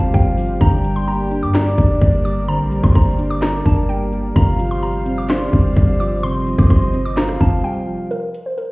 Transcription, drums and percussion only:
0.14 kick, closed hi-hat
0.37 closed hi-hat, open hi-hat
0.49 closed hi-hat
0.61 kick, closed hi-hat
0.84 closed hi-hat
1.08 closed hi-hat
1.31 closed hi-hat
1.54 snare, clap, closed hi-hat
1.78 kick, closed hi-hat
2.01 kick, closed hi-hat
2.25 closed hi-hat
2.48 closed hi-hat
2.72 closed hi-hat
2.83 kick
2.95 kick, closed hi-hat
3.03 closed hi-hat
3.11 closed hi-hat
3.19 closed hi-hat
3.42 snare, clap, closed hi-hat
3.66 kick, closed hi-hat
3.89 closed hi-hat
4.13 closed hi-hat
4.36 kick, closed hi-hat
4.59 closed hi-hat
4.83 closed hi-hat
5.06 closed hi-hat
5.29 snare, clap, closed hi-hat
5.53 kick, closed hi-hat
5.77 kick, closed hi-hat
6.00 closed hi-hat
6.23 closed hi-hat
6.47 closed hi-hat
6.58 kick, cross-stick
6.70 kick, closed hi-hat
6.82 closed hi-hat
6.94 closed hi-hat
7.17 snare, clap, closed hi-hat
7.29 cross-stick
7.41 kick, closed hi-hat
8.11 closed hi-hat
8.34 closed hi-hat
8.58 closed hi-hat

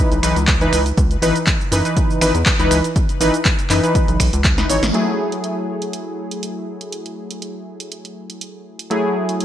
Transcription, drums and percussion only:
0.12 closed hi-hat, shaker
0.23 finger snap, open hi-hat, shaker
0.36 closed hi-hat, shaker
0.47 kick, clap, closed hi-hat, shaker
0.61 closed hi-hat, shaker
0.73 finger snap, open hi-hat, shaker
0.86 closed hi-hat, shaker
0.97 kick, closed hi-hat, shaker
1.11 closed hi-hat, shaker
1.22 open hi-hat, shaker
1.36 closed hi-hat, shaker
1.47 kick, clap, closed hi-hat, shaker
1.61 shaker
1.72 open hi-hat, shaker
1.85 closed hi-hat, shaker
1.97 kick, closed hi-hat, shaker
2.10 shaker
2.21 finger snap, open hi-hat, shaker
2.35 closed hi-hat, shaker
2.46 kick, clap, closed hi-hat, shaker
2.59 closed hi-hat, shaker
2.71 finger snap, open hi-hat, shaker
2.84 closed hi-hat, shaker
2.96 kick, closed hi-hat, shaker
3.09 closed hi-hat, shaker
3.21 open hi-hat, shaker
3.34 closed hi-hat, shaker
3.45 kick, clap, closed hi-hat, shaker
3.59 closed hi-hat, shaker
3.70 clap, open hi-hat, shaker
3.83 closed hi-hat, shaker
3.95 kick, closed hi-hat, shaker
4.08 closed hi-hat, shaker
4.20 finger snap, kick, open hi-hat, shaker
4.33 closed hi-hat, shaker
4.44 kick, clap, closed hi-hat, shaker
4.58 snare, closed hi-hat, shaker
4.70 open hi-hat, shaker
4.83 snare, closed hi-hat, shaker
4.94 closed hi-hat
5.32 closed hi-hat
5.44 closed hi-hat
5.82 closed hi-hat
5.93 closed hi-hat
6.31 closed hi-hat
6.43 closed hi-hat
6.81 closed hi-hat
6.92 closed hi-hat
7.06 closed hi-hat
7.31 closed hi-hat
7.42 closed hi-hat
7.80 closed hi-hat
7.92 closed hi-hat
8.05 closed hi-hat
8.30 closed hi-hat
8.41 closed hi-hat
8.79 closed hi-hat
8.91 closed hi-hat
9.29 closed hi-hat
9.40 closed hi-hat

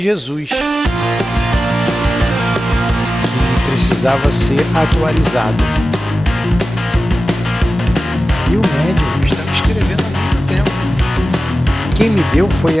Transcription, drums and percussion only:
0.86 kick, open hi-hat
1.19 snare, open hi-hat
1.36 kick
1.53 kick, open hi-hat
1.87 snare, open hi-hat
2.04 kick
2.21 kick, open hi-hat
2.55 snare, open hi-hat
2.72 kick
2.89 kick, open hi-hat
3.23 snare, open hi-hat
3.40 kick
3.57 kick, crash
3.74 open hi-hat
3.82 kick
3.90 snare, open hi-hat
4.08 open hi-hat
4.24 kick, open hi-hat
4.41 kick, open hi-hat
4.58 snare, open hi-hat
4.75 open hi-hat
4.92 kick, open hi-hat
5.09 open hi-hat
5.17 kick
5.25 snare, open hi-hat
5.43 open hi-hat
5.59 kick, open hi-hat
5.76 kick, open hi-hat
5.93 snare, open hi-hat
6.10 open hi-hat
6.26 kick, open hi-hat
6.43 open hi-hat
6.51 kick
6.60 snare, open hi-hat
6.77 open hi-hat
6.94 kick, open hi-hat
7.11 kick, open hi-hat
7.28 snare, open hi-hat
7.45 open hi-hat
7.62 kick, open hi-hat
7.79 open hi-hat
7.87 kick
7.95 snare, open hi-hat
8.12 open hi-hat
8.29 kick, open hi-hat
8.46 kick, open hi-hat
8.63 snare, open hi-hat
8.80 open hi-hat
8.97 kick, open hi-hat
9.14 open hi-hat
9.23 kick
9.31 snare, open hi-hat
9.48 open hi-hat
9.64 kick, open hi-hat
9.81 kick, open hi-hat
9.98 snare, open hi-hat
10.15 open hi-hat
10.32 kick, open hi-hat
10.49 open hi-hat
10.57 kick
10.66 snare, open hi-hat
10.83 open hi-hat
10.99 kick, open hi-hat
11.16 kick, open hi-hat
11.33 snare, open hi-hat
11.50 open hi-hat
11.67 kick, open hi-hat
11.83 open hi-hat
11.92 kick
12.00 snare, open hi-hat
12.17 open hi-hat
12.33 kick, open hi-hat
12.50 kick, open hi-hat
12.67 snare, open hi-hat

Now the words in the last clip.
Jesus, que precisava ser atualizado. E o médium estava escrevendo há muito tempo. Quem me deu foi